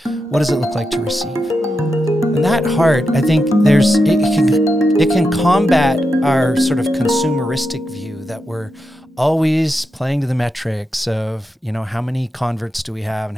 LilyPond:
\new Staff \with { instrumentName = "Kalimba" } { \time 12/8 \key bes \dorian \tempo 4. = 138 << { r4 ees''4 f''8 g''4 c''8 g''4 bes'8 g''8~ | g''8 bes'8 aes'4 bes'8 c''4 f'8 c''4 ees'8 c''8~ | c''8 ees''8 des''4 ees''8 f''4 bes'8 f''4 aes'8 f''8~ | f''8 c''8 bes'4 c''8 des''4 g'8 des''4. des''8~ |
des''8 r1 r4. | r1. | } \\ { bes4 r8 f'4 r8 f'4 r8 f'4 r8 | ees4 r8 bes4 r8 bes4 r8 bes4 r8 | aes4 r8 ees'4 r8 ees'4 r8 ees'4 r8 | f4 r8 c'4 r8 c'4 r8 c'4 r8 |
<bes bes' bes''>1.~ | <bes bes' bes''>1. | } >> }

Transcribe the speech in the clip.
what does it look like to receive? Mm. And that heart, I think there's it can it can combat our sort of consumeristic view that we're always playing to the metrics of you know how many converts do we have and